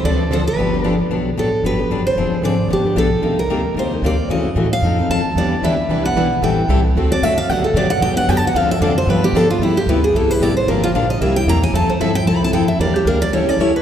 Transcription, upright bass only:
X:1
M:4/4
L:1/8
Q:"Swing" 1/4=226
K:Gmix
V:1 name="Upright bass" clef=bass
D,,4 G,,,4 | [K:G] B,,,2 A,,,2 G,,,2 F,,,2 | =F,,, z _A,,,2 G,,, z B,,,2 | C,,2 D,,2 _E,,2 D,,2 |
F,,2 A,,2 =F,,2 _E,,2 | E,,2 D,,2 C,,2 B,,,2 | A,,,2 C,,2 D,,2 F,,2 | G,,2 B,,2 E,,2 F,,2 |
D,,2 =F,,2 G,,2 D,2 | [K:C] G,,2 D,,2 C,,2 A,,,2 | G,,,2 _B,,,2 C,,2 E,,2 | F,, z G,,2 C,,2 F,,2 |
E,,2 D,,2 ^C,,2 E,,2 |]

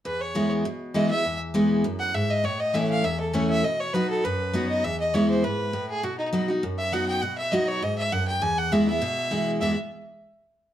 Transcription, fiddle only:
X:1
M:4/4
L:1/16
Q:1/4=201
K:E
V:1 name="Fiddle"
B2 c4 z6 d2 e2- | e2 z8 f2 e2 d2 | c2 d2 e2 =f2 e2 A2 c2 e2 | d2 c2 B2 A2 B6 d2 |
e2 d2 c2 =c2 B6 G2 | F2 D2 z6 e2 f2 =g2 | f2 e2 d2 c2 d2 e2 f2 =g2 | g2 f2 e2 e8- e z |
e2 z12 z2 |]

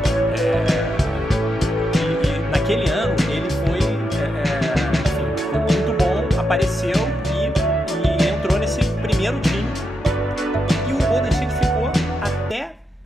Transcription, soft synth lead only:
X:1
M:4/4
L:1/8
Q:"Swing 16ths" 1/4=96
K:D
V:1 name="Soft synth lead"
c B B A A2 B c- | c6- c z | A4 c2 d2 | e d4 z3 |
z2 d e f3 z |]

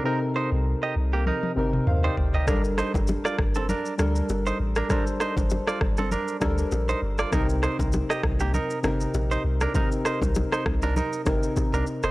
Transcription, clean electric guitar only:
X:1
M:4/4
L:1/16
Q:"Swing 16ths" 1/4=99
K:Cdor
V:1 name="Clean electric guitar"
[EB] z [Ec] z2 [Ge] z [B,G] [EB]2 z3 [Ec] z [Ge] | [DB] z [Ec] z2 [Fd] z [CA] [DB]2 z3 [Ec] z [DB] | [DB] z [Ec] z2 [Fd] z [CA] [DB]2 z3 [Ec] z [Fd] | [EB] z [Ec] z2 [Ge] z [B,G] [EB]2 z3 [Ec] z [DB] |
[EB] z [Ec] z2 [Ec] z [DB] [EB]2 z3 [DB] z [Ec] |]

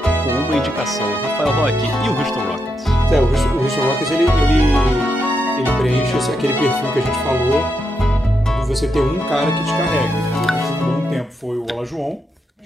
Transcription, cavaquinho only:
X:1
M:3/4
L:1/8
Q:"Swing" 1/4=129
K:E
V:1 name="Cavaquinho"
[EGBe] z [EGBe] [EGBe] [EGBe] [EGBe] | [FA=ce] z [FAce] [FAce] [FAce] z | [EGBe] z [EGBe] z [EGBe] z | [F^Ace] z [FAce] [FAce] [FAce] z |
[FABd] z [FABd] z [FABd] [FABd] | [EGBe] z [EGBe] z [EGBe] z | [K:A] [EAce] z [EAce] [EAce] [EAce] [EAce] | [EAce] z [EAce] [EAce] [EAce] z |]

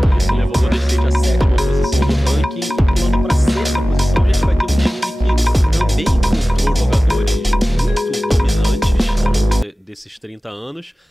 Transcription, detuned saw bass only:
X:1
M:4/4
L:1/8
Q:1/4=174
K:G#m
V:1 name="Detuned saw bass" clef=bass
F,,,2 z C,,4 A,,, | F,,,2 z C,,3 z2 | F,,,2 z C,,3 F,,,2 | F,,,2 z C,, z2 A,,,2 |
G,,,2 z D,,,4 B,,, | G,,,2 z D,,,3 z2 | G,,,2 z D,,,3 G,,,2 |]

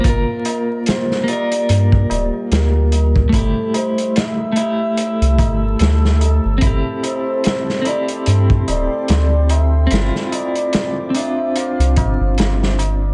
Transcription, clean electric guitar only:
X:1
M:4/4
L:1/8
Q:"Swing 16ths" 1/4=73
K:Gdor
V:1 name="Clean electric guitar"
[B,FB]3 [B,FB]4- [B,FB] | [A,EG]3 [A,EG]4- [A,EG] | [CEG]3 [CEG]4- [CEG] | [CEF]3 [CDF]4- [CDF] |]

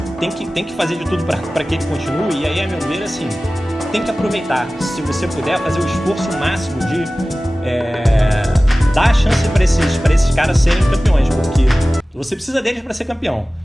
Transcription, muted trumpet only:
X:1
M:4/4
L:1/16
Q:"Swing 16ths" 1/4=120
K:Edor
V:1 name="Muted trumpet"
z6 B z d z6 z | e z4 z d z8 e | z6 B z c z2 c4- c- | c z f z3 f3 z6 z |
z6 B z d z6 z | e z4 z d z8 e |]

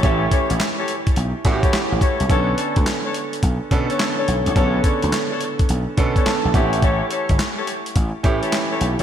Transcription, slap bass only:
X:1
M:4/4
L:1/16
Q:"Swing 16ths" 1/4=106
K:Bm
V:1 name="Slap bass" clef=bass
A,,,2 z A,,, z4 B,,, z A,, z2 A,,, z =C,, | B,,,2 z D,, z4 B,,, z B,, z3 B,,, =C,, | B,,,2 z D,, z4 B,,, z B,, z2 B,,, A,,,2- | A,,,2 z G,,, z4 A,,, z A,, z3 B,,, z |]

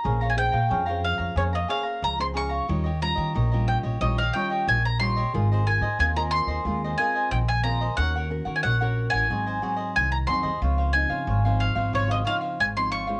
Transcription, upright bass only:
X:1
M:4/4
L:1/16
Q:1/4=91
K:Bbdor
V:1 name="Upright bass" clef=bass
B,,,3 B,, F,,3 F,, F,,2 z2 D,,4 | E,,3 E, B,,,3 B,,, B,,,2 z2 B,,,4 | A,,,3 A,, E,,3 E,, E,,2 z2 B,,,4 | E,,3 E, B,,,3 =A,,, _A,,,2 z2 C,,2 F,, E,, |
D,,3 D, A,,,3 A,,, A,,,2 z2 A,,,4 |]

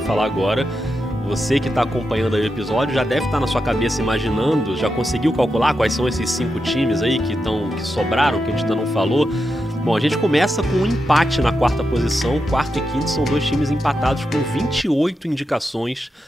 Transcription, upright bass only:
X:1
M:4/4
L:1/16
Q:"Swing 16ths" 1/4=113
K:Ador
V:1 name="Upright bass" clef=bass
A,,,6 B,,,2 A,,,8 | G,,,6 A,,,2 G,,,8 | D,,6 E,,2 D,,6 E,,2- | E,,6 F,,2 E,,8 |
A,,,6 B,,,2 A,,,8 | C,,3 C,,3 C,,8 A,,,2- | A,,,3 A,,,3 A,,,8 F,,,2 |]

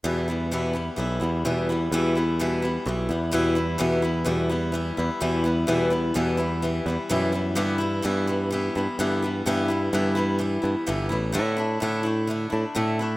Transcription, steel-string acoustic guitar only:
X:1
M:4/4
L:1/8
Q:1/4=127
K:Em
V:1 name="Steel-string acoustic guitar" clef=bass
[E,,B,,E,G,B,E] [E,G,B,E] [E,,B,,E,G,B,E] [E,G,B,E] [E,G,B,E] [E,G,B,E] [E,,B,,E,G,B,E] [E,G,B,E] | [E,,B,,E,G,B,E] [E,G,B,E] [E,,B,,E,G,B,E] [E,G,B,E] [E,G,B,E] [E,G,B,E] [E,,B,,E,G,B,E] [E,G,B,E] | [E,,B,,E,G,B,E] [E,G,B,E] [E,,B,,E,G,B,E] [E,G,B,E] [E,G,B,E] [E,G,B,E] [E,,B,,E,G,B,E] [E,G,B,E] | [E,,B,,E,G,B,E] [E,G,B,E] [E,,B,,E,G,B,E] [E,G,B,E] [E,G,B,E] [E,G,B,E] [E,,B,,E,G,B,E] [E,G,B,E] |
[G,,D,E,G,B,E] [E,G,B,E] [G,,D,E,G,B,E] [E,G,B,E] [E,G,B,E] [E,G,B,E] [G,,D,E,G,B,E] [E,G,B,E] | [G,,D,E,G,B,E] [E,G,B,E] [G,,D,E,G,B,E] [E,G,B,E] [E,G,B,E] [E,G,B,E] [G,,D,E,G,B,E] [E,G,B,E] | [A,,D,A,DE] [A,DE] [A,,D,A,DE] [A,DE] [D,A,DE] [A,DE] [A,,D,A,DE] [A,DE] |]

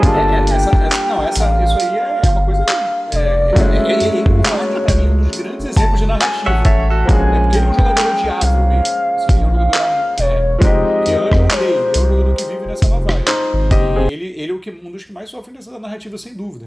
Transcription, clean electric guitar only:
X:1
M:4/4
L:1/16
Q:"Swing 16ths" 1/4=68
K:Bbmix
V:1 name="Clean electric guitar"
[ce] z12 z3 | z12 z [^c=e] [=Ac] [^FA]- | [^F=A] z12 z3 | z16 |]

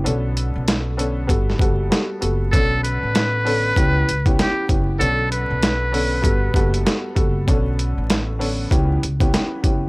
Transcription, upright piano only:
X:1
M:4/4
L:1/16
Q:"Swing 16ths" 1/4=97
K:Bm
V:1 name="Upright piano"
[D,B,CA]6 [D,B,CA]2 [G,B,FA]2 [G,B,FA]2 [G,B,FA]2 [G,B,FA]2 | [D,B,CA]6 [D,B,CA]2 [E,B,CG]2 z [E,B,CG]3 [E,B,CG]2 | [D,B,CA]6 [D,B,CA]2 [G,B,FA]2 [G,B,FA]2 [G,B,FA]2 [G,B,FA]2 | [D,B,CA]6 [D,B,CA]2 [E,B,CG]2 z [E,B,CG]3 [E,B,CG]2 |]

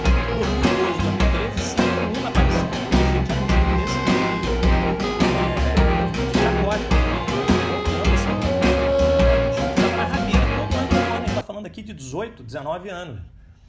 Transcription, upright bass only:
X:1
M:4/4
L:1/8
Q:"Swing" 1/4=105
K:Bbdor
V:1 name="Upright bass" clef=bass
B,,, D,, F,, G,, A,, F,, F,, =E,,, | F,,, A,,, C,, C,, D,, C,, A,,, B,,, | F,,, A,,, C,, D,, E,, C,, C,, =A,,, | B,,, D,, F,, F,, G,, F,, D,, E,, |
B,,, D,, F,, G,, A,, F,, F,, A,, |]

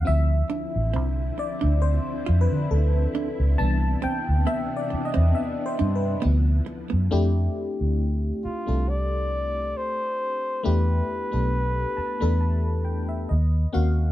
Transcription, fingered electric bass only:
X:1
M:4/4
L:1/16
Q:"Swing 16ths" 1/4=68
K:Flyd
V:1 name="Fingered electric bass" clef=bass
D,,2 z A,,, C,,2 z D,,2 z F,, D, D,,2 z ^C,, | C,,2 z D,, z3 E,, z2 G,,2 D,,2 z ^F,, | F,,2 z D,,3 z C,,4- C,, z4 | E,,2 z B,,,3 z E,,4- E,, _E,,2 E,,2 |]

